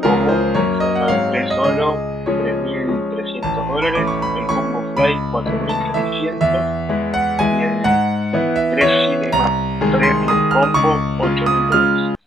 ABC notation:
X:1
M:3/4
L:1/16
Q:1/4=122
K:Db
V:1 name="Grand piano"
[FB]2 [Ac]2 [Bd]2 e g [df]3 e | [Ae]4 [Ad]6 z2 | [K:A] a3 b d' c' b2 c'4 | b6 a2 e4 |
e6 f2 g4 | f6 e2 c4 | [K:Db] b6 c'2 e'2 f' e' | d'6 e'2 f'4 |]
V:2 name="Grand piano" clef=bass
[D,,F,A,D]4 [G,,G,B,D]4 [A,,G,A,C]4 | D,,4 [F,A,D]4 [F,A,D]4 | [K:A] A,,,4 [E,A,C]4 [E,A,C]4 | C,,4 [E,A,E]4 [E,A,E]4 |
E,,4 [E,G,E]4 [E,G,E]4 | G,,4 [E,B,E]4 [E,B,E]4 | [K:Db] C,,4 [E,A,A]4 [E,A,A]4 | D,,4 [D,A,F]4 [D,A,F]4 |]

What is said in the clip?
común, o sea, el Mavic 3 solo, 3.300 dólares, el Combo Fly 4.600 y el 3 Cinema Premium Combo 8.000 dólares.